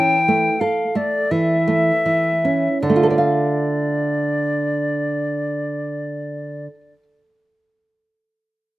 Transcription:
Already playing: nylon-string guitar E3 C#4, flute G5
0.28 nylon-string guitar A3
0.60 nylon-string guitar A4, flute F5
0.95 nylon-string guitar A3, flute D5
1.31 nylon-string guitar E3, flute E5
1.68 nylon-string guitar A3
2.06 nylon-string guitar E3
2.45 nylon-string guitar C#4
2.82 nylon-string guitar D3, flute D5
2.90 nylon-string guitar A3
2.96 nylon-string guitar F4
3.03 nylon-string guitar A4
3.10 nylon-string guitar D5
3.18 nylon-string guitar F5

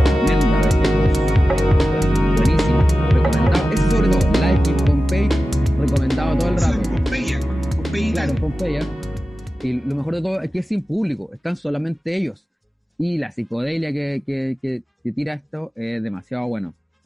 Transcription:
Already playing: detuned saw bass C#2, tine electric piano F#3, string section C#4 F#4 A#4, synth texture D#4 D#5
0.05 tine electric piano G#3, snare
0.24 detuned saw bass F#1, tine electric piano C#4, closed hi-hat
0.41 closed hi-hat
0.49 tine electric piano D#3
0.63 closed hi-hat
0.70 detuned saw bass G#1, kick, closed hi-hat
0.85 snare
0.94 tine electric piano C#3
1.06 kick
1.15 closed hi-hat
1.28 closed hi-hat
1.36 detuned saw bass F#1, string section D#4, kick
1.50 low woodblock
1.58 closed hi-hat
1.71 kick
1.80 tine electric piano D#3, snare
1.98 detuned saw bass F#1, tine electric piano F#3, closed hi-hat
2.12 tine electric piano G#3, closed hi-hat
2.37 closed hi-hat
2.45 kick, closed hi-hat
2.59 snare
2.67 detuned saw bass C#2, tine electric piano E3
2.81 kick
2.89 closed hi-hat
3.11 tine electric piano D#3, kick
3.25 low woodblock
3.33 closed hi-hat
3.46 kick, low woodblock
3.55 snare
3.77 detuned saw bass F#1, closed hi-hat
3.91 closed hi-hat
3.98 tine electric piano F#3
4.13 closed hi-hat
4.20 detuned saw bass E1, kick, closed hi-hat
4.34 detuned saw bass C#2, snare
4.43 tine electric piano C#4
4.56 kick
4.65 closed hi-hat
4.79 closed hi-hat
4.87 detuned saw bass C#2, string section B2 C#3 G#3 B3, kick
5.09 closed hi-hat
5.30 tine electric piano E4, snare
5.52 detuned saw bass C#2, closed hi-hat
5.66 kick, closed hi-hat
5.88 closed hi-hat
5.96 kick, closed hi-hat
6.10 snare
6.18 detuned saw bass G#1, tine electric piano C#4
6.41 closed hi-hat
6.62 tine electric piano B3, kick
6.81 tine electric piano D#4, closed hi-hat
6.94 tine electric piano E4, kick
7.06 snare
7.27 detuned saw bass C#2, closed hi-hat
7.41 closed hi-hat
7.50 tine electric piano F#3
7.63 closed hi-hat
7.71 detuned saw bass D#2, kick, closed hi-hat
7.85 snare
8.15 closed hi-hat
8.29 closed hi-hat
8.37 detuned saw bass G#1, string section A#3 B3 F#4, kick
8.59 closed hi-hat
8.81 tine electric piano D#3, snare
9.00 detuned saw bass G#1, tine electric piano F#3, closed hi-hat
9.13 tine electric piano G#3, kick, closed hi-hat
9.39 closed hi-hat
9.47 kick, closed hi-hat
9.61 snare
9.69 detuned saw bass D#2
9.91 closed hi-hat
10.12 tine electric piano C#3, kick
10.34 closed hi-hat
10.48 kick
10.56 snare
10.78 detuned saw bass G#1, closed hi-hat
10.92 closed hi-hat
11.14 closed hi-hat
11.21 detuned saw bass A#1, kick, closed hi-hat
11.35 snare
11.65 detuned saw bass B1, closed hi-hat
11.79 closed hi-hat

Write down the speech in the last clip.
tremenda de Ecos. Bueno, buenísimo, recomendado. Ese sobre todo, Live in Pompeii, recomendado todo el rato. En Pompeya. Pompeya Claro, en Pompeya. Y lo mejor de todo es que es sin público, están solamente ellos. Y la psicodelia que, que, que, que tira esto es demasiado bueno.